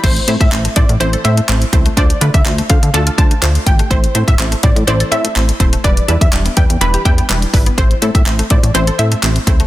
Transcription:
<<
  \new Staff \with { instrumentName = "Synth pluck" } { \time 4/4 \key a \minor \tempo 4 = 124 c''8 r16 e''8 r16 d''16 r16 c''8 e''16 r4 r16 | d''8 r16 e''8 r16 f''16 r16 a''8 a''16 r8. g''16 r16 | c''8 r16 e''8 r16 d''16 r16 c''8 e''16 r4 r16 | d''8 r16 e''8 r16 g''16 r16 b''8 g''16 r4 r16 |
c''8 r16 e''8 r16 d''16 r16 c''8 e''16 r4 r16 | }
  \new Staff \with { instrumentName = "Synth pluck" } { \time 4/4 \key a \minor <a c' e' c''>8 <a c' e' c''>8 <a c' e' c''>8 <a c' e' c''>8 <a c' e' c''>8 <a c' e' c''>8 <a c' e' c''>8 <a c' e' c''>8 | <a d' f' c''>8 <a d' f' b'>8 <a d' f' c''>8 <a d' f' c''>8 <a d' f' a'>8 <a d' f' c''>8 <a d' f' c''>8 <a d' f' g'>8 | <a c' e' c''>8 <a c' e' c''>8 <a c' e' c''>8 <a c' e' c''>8 <a c' e' d''>8 <a c' e' a'>8 <a c' e' c''>8 <a c' e' c''>8 | <g d' e' b'>8 <g d' e' b'>8 <g d' e' g'>8 <g d' e' b'>8 <g d' e' b'>8 <g d' e' b'>8 <g d' e' b'>8 <g d' e' b'>8 |
<a c' e' c''>8 <a c' e' a'>8 <a c' e' c''>8 <a c' e' c''>8 <a c' e' c''>8 <a c' e' c''>8 <a c' e' c''>8 <a c' e' c''>8 | }
  \new Staff \with { instrumentName = "Synth arpeggio sound" } { \time 4/4 \key a \minor e16 r16 e''16 r8 a16 e16 e16 e16 a'16 e''16 a16 r8. a16 | d16 r16 d''16 r8 a16 d16 d16 d16 f'16 d''16 a16 r8. a16 | e16 r16 e''16 r8 a16 e16 e16 e16 a'16 e''16 a16 r8. a16 | e16 r16 e''16 r8 b16 e16 e16 e16 g'16 e''16 b16 r8. b16 |
e16 r16 e''16 r8 a16 e16 e16 e16 a'16 e''16 a16 r8. a16 | }
  \new Staff \with { instrumentName = "Analog synth bass" } { \clef bass \time 4/4 \key a \minor a,,8 a,16 a,16 a,,8 a,16 a,16 a,,8 a,8 a,,8 cis,8 | d,8 d16 d16 d,8 d16 d16 d,8 d8 d,8 gis,,8 | a,,8 a,16 a,16 a,,8 a,16 a,16 a,,8 a,8 a,,8 dis,,8 | e,,8 e,16 e,16 e,,8 e,16 e,16 e,,8 e,8 e,,8 gis,,8 |
a,,8 a,16 a,16 a,,8 a,16 a,16 a,,8 a,8 a,,8 cis,8 | }
  \new DrumStaff \with { instrumentName = "Drums" } \drummode { \time 4/4 <cymc hh bd>16 hh16 hh16 <hh bd>16 <hc hh>16 hh16 <hh bd>16 hh16 hh16 hh16 hh16 hh16 <hc hh>16 hh16 <hh bd>16 hh16 | <hh bd>16 hh16 hh16 <hh bd>16 <hc hh>16 hh16 <hh bd>16 hh16 hh16 hh16 <hh bd>16 hh16 <hc hh>16 hh16 <hh bd>16 hh16 | <hh bd>16 hh16 hh16 <hh bd>16 <hc hh>16 hh16 <hh bd>16 hh16 hh16 hh16 hh16 hh16 <hc hh>16 hh16 <hh bd>16 hh16 | <hh bd>16 hh16 hh16 <hh bd>16 <hc hh>16 hh16 <hh bd>16 hh16 hh16 hh16 <hh bd>16 hh16 <hc hh>16 hh16 <hho bd>16 hh16 |
<hh bd>16 hh16 hh16 <hh bd>16 <hc hh>16 hh16 <hh bd>16 hh16 hh16 hh16 hh16 hh16 <hc hh>16 hh16 <hh bd>16 hh16 | }
>>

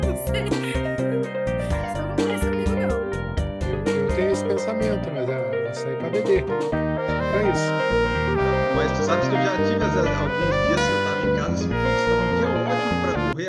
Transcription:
<<
  \new Staff \with { instrumentName = "Clean electric guitar" } { \time 7/8 \key c \minor \tempo 4 = 126 d''8 c''16 aes'16 bes'8 c''16 ees''16 c''16 bes'16 c''16 c''8 d''16~ | d''16 f''16 d''8 bes'16 d''16 bes'8 g'16 c''16 bes'16 g'16 bes'8 | d''8 c''16 aes'16 bes'8 c''16 ees''16 c''16 bes'16 c''16 c''8 d''16~ | d''16 ees''16 c''8 bes'16 d''16 bes'8 g'16 c''16 bes'16 g'16 bes'8 |
ees''8 c''16 d''8 ees''16 g''16 ees''8 c''16 bes'16 c''8 g'16~ | g'16 c''8 bes'16 c''16 bes'16 c''16 d''16 f''16 ees''16 bes'8 ees''16 bes'16 | d''8 b'16 c''8 d''16 f''16 d''8 c''16 b'16 d''8 aes'16~ | aes'16 c''8 bes'16 c''16 bes'16 c''16 d''16 f''16 d''16 aes'8 d''16 aes'16 | }
  \new Staff \with { instrumentName = "Trumpet" } { \time 7/8 \key c \minor r2. r8 | r2. r8 | r2. r8 | r2. f'8 |
ees'8 bes'8 c''8 bes'2 | g'4. f'8 ees'4 ees'8 | d'8 b'8 d''8 b'4. r8 | bes'4. aes'8 aes'4 f'8 | }
  \new Staff \with { instrumentName = "Clean electric guitar" } { \time 7/8 \key c \minor << { r8 bes8 g'16 bes'16 ees'4 ees'8 g'8 | <g bes f' bes'>8 bes8 g'16 bes'16 d'16 f'8. f'8 bes'8 | r8 d'8 bes'8 ees'4 ees'8 g'8~ | g'8 bes8 bes'8 ees'2 |
g'8 bes16 c'8. ees'8 c'4 g'8 | <g bes ees'>8 bes4 ees'8 bes4 bes'8 | b'8 b4 f'2 | aes'8 d'4 f'8 d'4 d'8 | } \\ { c2 g4. | g,2 g4. | g,2 g4. | c2 bes,8 c8 d8 |
ees4 g4. bes,4 | c4 g4. g,4 | g,4 g4. g,8 aes,8 | bes,4 f4. bes,4 | } >> }
  \new Staff \with { instrumentName = "Fingered electric bass" } { \clef bass \time 7/8 \key c \minor c,16 r16 c,8 c8 c8 c8 r8 bes,,8 | g,,16 r16 g,,8 g,8 g,8 g,8 r8 f,,8 | g,,16 r16 g,,8 g,8 g,8 g,8 r8 bes,,8 | r2. r8 |
ees,8 r16 ees,8 bes,,8 ees8 r16 bes,,8 ees,8 | c,8 r16 c,8 g,8 c8 r16 g,8 d,8 | g,,8 r16 g,,8 d,8 g,8 r16 d,8 f,8 | bes,,8 r16 bes,,8 f,8 bes,8 r16 f,8 d,8 | }
  \new DrumStaff \with { instrumentName = "Drums" } \drummode { \time 7/8 <hh bd>8 <hh bd>8 <hh sn>8 <hh bd>8 hh8 hh8 hh8 | <hh bd>8 hh8 <hh sn>8 <hh bd>8 <hh bd>8 <hh bd>8 hh8 | <hh bd>8 <hh bd sn>8 <hh sn>8 <hh bd sn>8 <hh sn>8 hh8 <hh sn>8 | r4 r4 tommh16 sn16 sn16 bd16 tomfh16 sn16 |
r4 r4 r4. | r4 r4 r4. | r4 r4 r4. | r4 r4 r4. | }
>>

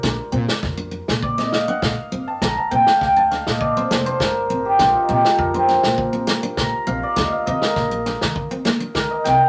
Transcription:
<<
  \new Staff \with { instrumentName = "Hammered dulcimer" } { \time 4/4 \key bes \major \tempo 4 = 101 d''8 r4. d''16 ees''16 f''16 ges''16 f''8. a''16 | bes''16 a''16 g''16 f''16 g''16 a''16 f''16 ees''16 d''16 c''16 a'16 c''16 bes'8. g'16 | f'16 ees'16 g'16 a'16 bes'16 c'16 r4. bes''8 f''16 d''16 | ees''16 f''16 ees''16 bes'4 r4 r16 bes'16 ees''16 g''16 bes''16 | }
  \new Staff \with { instrumentName = "Steel-string acoustic guitar" } { \time 4/4 \key bes \major d'8 c'8 r16 d'16 d'8 r16 c'16 r16 d'8 r16 c'8 | r8 c'8 r16 d'16 d'8 r16 c'16 bes16 d'8 r16 c'8 | d'8 c'8 r16 d'16 d'8 r16 c'16 r16 d'8 r16 c'8 | d'8 c'8 r16 d'16 d'8 r16 c'16 bes16 d'8 r16 c'8 | }
  \new Staff \with { instrumentName = "Upright bass" } { \clef bass \time 4/4 \key bes \major bes,,16 r16 bes,16 r16 f,8. bes,4~ bes,16 bes,16 r16 g,,16 r16 | bes,,16 r16 bes,16 r16 d,8. bes,8. f,,8 g,,8 a,,8 | bes,,16 r16 bes,16 r16 f,8. bes,4~ bes,16 bes,16 r16 bes,,16 r16 | ees,16 r16 ees16 r16 bes,,8. ees4~ ees16 ees16 r16 c,16 r16 | }
  \new DrumStaff \with { instrumentName = "Drums" } \drummode { \time 4/4 <bd sn>8. sn16 <bd sn>8. sn16 bd16 sn16 sn8 <bd sn>4 | <bd sn>8. sn16 <bd sn>8 sn16 sn16 bd8 sn8 <bd sn>4 | <bd sn>8. sn16 bd8 sn16 sn16 bd8 sn8 <bd sn>4 | <bd sn>8. sn16 <bd sn>8 sn16 sn16 bd8 sn8 <bd sn>8 sn8 | }
>>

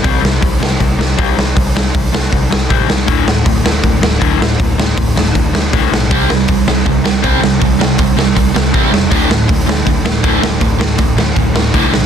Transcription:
<<
  \new Staff \with { instrumentName = "Distorted electric guitar" } { \clef bass \time 4/4 \key c \lydian \tempo 4 = 159 r1 | r1 | r1 | r1 |
<c g c'>8 <c g>8 <c g>8 <c g>8 <c g>8 <c g>8 <c g c'>8 <c g>8 | <c g>8 <c g>8 <c g>8 <c g>8 <c g>8 <c g>8 <c g c'>8 <c g>8 | <d, a, d>8 <d, a,>8 <d, a,>8 <d, a,>8 <d, a,>8 <d, a,>8 <d, a, d>8 <d, a,>8 | <d, a,>8 <d, a,>8 <d, a,>8 <d, a,>8 <d, a,>8 <d, a,>8 <d, a, d>8 <d, a,>8 | }
  \new Staff \with { instrumentName = "Overdriven electric guitar" } { \clef bass \time 4/4 \key c \lydian <c g c'>8 <c g>8 <c g>8 <c g>8 <c g>8 <c g>8 <c g c'>8 <c g>8 | <c g>8 <c g>8 <c g>8 <c g>8 <c g>8 <c g>8 <c g c'>8 <c g>8 | <d, a, d>8 <d, a,>8 <d, a,>8 <d, a,>8 <d, a,>8 <d, a,>8 <d, a, d>8 <d, a,>8 | <d, a,>8 <d, a,>8 <d, a,>8 <d, a,>8 <d, a,>8 <d, a,>8 <d, a, d>8 <d, a,>8 |
<c g c'>8 <c g>8 <c g>8 <c g>8 <c g>8 <c g>8 <c g c'>8 <c g>8 | <c g>8 <c g>8 <c g>8 <c g>8 <c g>8 <c g>8 <c g c'>8 <c g>8 | <d, a, d>8 <d, a,>8 <d, a,>8 <d, a,>8 <d, a,>8 <d, a,>8 <d, a, d>8 <d, a,>8 | <d, a,>8 <d, a,>8 <d, a,>8 <d, a,>8 <d, a,>8 <d, a,>8 <d, a, d>8 <d, a,>8 | }
  \new Staff \with { instrumentName = "Picked electric bass" } { \clef bass \time 4/4 \key c \lydian c,8 c,8 c,8 c,8 c,8 c,8 c,8 c,8 | c,8 c,8 c,8 c,8 c,8 c,8 a,,8 c,8 | d,,8 d,,8 d,,8 d,,8 d,8 d,,8 d,,8 d,,8 | d,,8 d,,8 d,,8 d,,8 d,,8 d,,8 c,8 b,,8 |
c,8 c,8 c,8 c,8 c,8 c,8 c,8 c,8 | c,8 c,8 c,8 c,8 c,8 c,8 a,,8 e,,8 | d,,8 d,,8 d,,8 d,,8 d,8 d,,8 d,,8 d,,8 | d,,8 d,,8 d,,8 d,,8 d,,8 d,,8 c,8 b,,8 | }
  \new DrumStaff \with { instrumentName = "Drums" } \drummode { \time 4/4 <hho bd>8 sn8 <hho bd>8 sn8 <hho bd>8 sn8 <hho bd>8 sn8 | <hho bd>8 sn8 <hho bd>8 sn8 <hho bd>8 sn8 <hho bd>8 sn8 | <hho bd>8 sn8 <hho bd>8 sn8 <hho bd>8 sn8 <hho bd>8 sn8 | <hho bd>8 sn8 <hho bd>8 sn8 <hho bd>8 sn8 <hho bd>8 sn8 |
<hho bd>8 sn8 <hho bd>8 sn8 <hho bd>8 sn8 <hho bd>8 sn8 | <hho bd>8 sn8 <hho bd>8 sn8 <hho bd>8 sn8 <hho bd>8 sn8 | <hho bd>8 sn8 <hho bd>8 sn8 <hho bd>8 sn8 <hho bd>8 sn8 | <hho bd>8 sn8 <hho bd>8 sn8 <hho bd>8 sn8 <hho bd>8 sn8 | }
>>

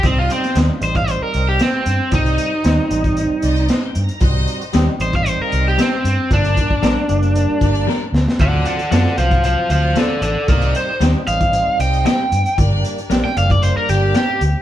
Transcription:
<<
  \new Staff \with { instrumentName = "Overdriven electric guitar" } { \time 4/4 \key c \dorian \tempo 4 = 115 c'16 f'16 c'8 r8 c''16 f''16 c''16 bes'8 g'16 c'4 | ees'2. r4 | r4. c''16 f''16 c''16 bes'8 g'16 c'4 | d'2. r4 |
<d'' fis''>8 <d'' fis''>8 <d'' fis''>8 <c'' eis''>8 <c'' eis''>8 <c'' eis''>8 <a' d''>8 <a' d''>8 | <bes' d''>8 c''8 r8 f''4 g''8 g''4 | r4 r16 g''16 f''16 d''16 c''16 bes'16 g'8 g'8 r8 | }
  \new Staff \with { instrumentName = "String section" } { \time 4/4 \key c \dorian <ees' g' c'' ees''>4 r4. <ees' g' c'' ees''>8. r8. | <ees' g' c'' ees''>4 r4. <ees' g' c'' ees''>8. r8. | <ees' c'' ees''>4 r4. <ees' g' c'' ees''>8. r8. | <d' g' bes' d''>4 r4. <d' g' bes' d''>8. r8. |
<eis' c'' d''>4 r4. <eis' c'' d''>8. r8. | <ees' g' c'' ees''>4 r4. <ees' g' c'' ees''>8. r8. | <d' g' bes' d''>4 r4. <d' g' bes' d''>8. r8. | }
  \new Staff \with { instrumentName = "Clean electric guitar" } { \time 4/4 \key c \dorian r1 | r1 | r4 <g c' ees' g'>8 r4. <g c' ees' g'>8 r8 | r4 <g bes d' bes'>8 r4. <g bes d' bes'>8 r8 |
r4 <fis c' eis' a'>8 r4. <fis c' eis' a'>8 r8 | r4 <g c' ees' g'>8 r4. <g c' ees' g'>8 r8 | r4 <bes d' g'>8 r4. <bes d' g'>8 r8 | }
  \new Staff \with { instrumentName = "Tonewheel organ" } { \time 4/4 \key c \dorian << { r1 | r2 r8 d''8 \tuplet 3/2 { ees''8 g''8 bes''8 } | r1 | r1 |
r1 | r1 | r1 | } \\ { <g c' ees'>4 <g c' ees'>8 <g c' ees'>4. r4 | <g c' ees'>4 <g c' ees'>8 <g c' ees'>4. r4 | <g c' fis'>4 <g c' ees'>8 <g c' ees'>4. r4 | <g bes d'>4 <g bes d'>8 <g bes d'>4. r4 |
<fis c' eis'>4 <fis c' eis'>8 <fis c' eis'>4. r4 | <g c' ees'>4 <g c' ees'>8 <g c' ees'>4. r4 | <g bes d'>4 <g bes d'>8 <g bes d'>4. r4 | } >> }
  \new Staff \with { instrumentName = "Fingered electric bass" } { \clef bass \time 4/4 \key c \dorian c,8 r8 ees,16 r16 a,,8. r16 c,8 r8 g,16 r16 | c,8 r8 ees,16 r16 a,,8. r16 c,8 r8 g,16 r16 | c,8 r8 ees,16 r16 a,,8. r16 c,8 r8 g,16 r16 | g,,8 r8 bes,,16 r16 fis,,8. r16 g,,8 r8 d,16 r16 |
d,8 r8 fis,16 r16 c,8. r16 d,8 r8 a,,16 r16 | c,8 r8 ees,16 r16 a,,8. r16 c,8 r8 g,16 r16 | g,,8 r8 bes,,16 r16 fis,,8. r16 g,,8 r8 d,16 r16 | }
  \new DrumStaff \with { instrumentName = "Drums" } \drummode { \time 4/4 <hh bd>8 hh16 <hh sn>16 <hh sn>8 hh16 <hh bd>16 hh8 hh8 <hh sn>8 hh8 | <hh bd>16 hh16 hh8 <hh sn>8 hh16 <hh bd>16 hh8 hh16 hh16 <hh sn>8 hh16 hh16 | <hh bd>8 hh16 hh16 <hh sn>8 hh16 <hh bd>16 hh8 hh8 <hh sn>8 hh8 | <hh bd>16 hh16 <hh bd>16 bd16 <hh sn>8 hh16 hh16 hh8 <hh bd>16 hh16 sn8 sn16 sn16 |
<hh bd>8 hh16 hh16 <hh sn>16 sn16 hh16 <hh bd>16 hh8 hh8 <hh sn>8 hh8 | <hh bd>16 hh16 hh8 <hh sn>8 hh16 <hh bd>16 hh8 hh16 hh16 <hh sn>8 hh16 hh16 | <hh bd>8 hh16 hh16 <hh sn>16 sn16 hh16 <hh bd>16 hh8 hh8 <hh sn>8 hh8 | }
>>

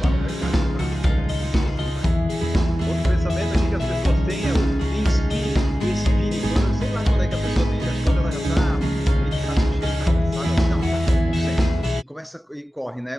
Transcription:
<<
  \new Staff \with { instrumentName = "Clean electric guitar" } { \time 4/4 \key cis \mixolydian \tempo 4 = 119 cis'8 gis'8 eis'8 fis'16 gis'16 eis'8 dis''8 fis'16 gis'16 dis''8 | e8 gis'8 e'8 gis'8 e'8 e''8 gis'8 e''8 | cis'8 gis'8 eis'8 gis'8 eis'8 dis''8 gis'8 gis8 | gis8 b'8 gis'8 b'8 gis'8 dis''8 b'8 dis''8 |
cis'8 gis'8 eis'8 gis'8 eis'8 dis''8 gis'8 dis''8 | e8 gis'8 e'8 fis'16 gis'16 e'8 e''8 gis'8 e''8 | }
  \new Staff \with { instrumentName = "Steel-string acoustic guitar" } { \time 4/4 \key cis \mixolydian <eis gis dis' eis'>8. <cis eis gis dis' eis'>8. <eis gis dis' eis'>8 <eis gis dis' eis'>8. <gis dis' eis'>8. <eis gis dis' eis'>8 | <e b e' gis'>8. <e b e' gis'>8. <e b e' gis'>8 <e b e' gis'>8. <b e' gis'>8. <e b e' gis'>8 | <eis cis' dis' gis'>8. <cis eis cis' dis' gis'>8. <eis cis' dis' gis'>8 <eis cis' dis' gis'>8. <cis' dis' gis'>8. <gis b dis' gis'>8 | <gis b dis' gis'>8. <gis b dis' gis'>8. <gis b dis' gis'>8 <gis b dis' gis'>8. <b dis' gis'>8. <gis b dis' gis'>8 |
<eis cis' dis' gis'>8. <cis eis cis' dis' gis'>8. <eis cis' dis' gis'>8 <eis cis' dis' gis'>8. <cis' dis' gis'>8. <eis cis' dis' gis'>8 | <e b e' gis'>8. <e b e' gis'>8. <e b e' gis'>8 <e b e' gis'>8. <b e' gis'>8. <e b e' gis'>8 | }
  \new Staff \with { instrumentName = "Picked electric bass" } { \clef bass \time 4/4 \key cis \mixolydian cis,8 r16 cis,16 cis,8 cis,8 cis,8 cis,8 cis,8 cis,8 | e,8 r16 e,16 e,8 e,8 e,8 e,8 e,8 b,,8 | cis,8 r16 cis,16 r8 cis,8 cis,8 cis,8 cis,8 gis,,8~ | gis,,8 r16 gis,,16 gis,,8 gis,,8 gis,,8 gis,,8 gis,,8 b,,8 |
cis,8 r16 cis,16 cis,8 cis,8 cis,8 cis,8 cis,8 cis,8 | e,8 r16 e,16 e,8 e,8 e,8 e,8 e,8 b,,8 | }
  \new DrumStaff \with { instrumentName = "Drums" } \drummode { \time 4/4 <hh bd>8 hho8 <hh bd sn>8 hho8 <hh bd>8 hho8 <hh bd sn>8 hho8 | <hh bd>8 hho8 <hh bd sn>8 hho8 <hh bd>8 hho8 <hh bd sn>8 hho8 | <hh bd>8 hho8 <hh bd sn>8 hho8 <hh bd>8 hho8 <hh bd sn>8 hho8 | <hh bd>8 hho8 <hh bd sn>8 hho8 <hh bd>8 hho8 <hh bd sn>8 hho8 |
<hh bd>8 hho8 <bd sn>8 hho8 <hh bd>8 hho8 <hh bd sn>8 hho8 | <hh bd>8 hho8 <hh bd sn>8 hho8 <hh bd>8 hho8 <hh bd sn>8 hho8 | }
>>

